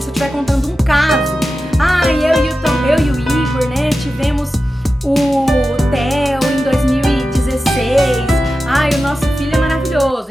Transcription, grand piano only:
Already playing: E3 G3 A3 C4 G4 A4 C5
1.09 D#3 G3 C4 D#4 D#5
2.02 C4 C5
2.33 C4 C5
2.65 B3 B4
2.98 D3 F#3 B3
3.26 B3 B4
5.48 D4 D5
5.78 D3 G3 B3
6.42 D4 D5
6.73 D4 D5
7.04 D3 G3 B3 G4 G5
7.67 G4 G5
7.98 F#4 F#5
8.21 F#5
8.28 E3 G3 C4 E4 E5
9.22 D4 D5
9.53 C4 C5

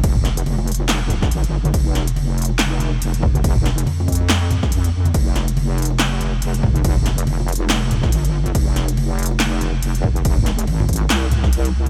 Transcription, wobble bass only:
Already playing: F1
0.46 F1
1.31 G1
1.74 F1
3.02 F1
3.87 F2
4.72 F2
5.14 F1
6.42 F1
7.27 F1
7.86 E1
8.12 G1
8.55 F1
9.82 F1
10.68 G#1
11.10 C2
11.74 C2

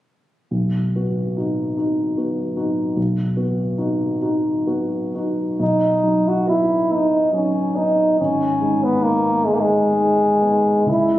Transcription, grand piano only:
0.51 B1
0.96 B3 F#4
1.37 D#4 F#4
1.77 D#4 F#4
2.17 B3 F#4
2.57 D#4 F#4
2.97 B1
3.37 B3 F#4
3.78 D#4 F#4
4.22 D#4 F#4
4.67 B3 F#4
5.15 D#4 F#4
5.59 B1
6.03 F#3 D#4
6.46 B3 D#4
6.90 B3 D#4
7.32 F#3 D#4
7.75 B3 D#4
8.20 G#1
8.61 G#3 D#4
9.01 B3 D#4
9.45 B3 D#4
9.92 G#3 D#4
10.41 B3 D#4
10.86 C#2

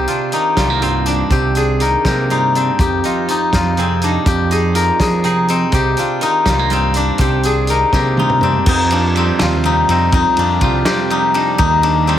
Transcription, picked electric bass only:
0.57 C2
1.30 C2
2.05 C3
2.79 F2
3.53 F2
4.26 F2
5.00 F3
5.73 C2
6.46 C2
7.19 C2
7.93 C3
8.66 F2
9.41 D#2
9.89 F2
10.12 F2
10.38 F2
10.62 C2
11.59 D#2

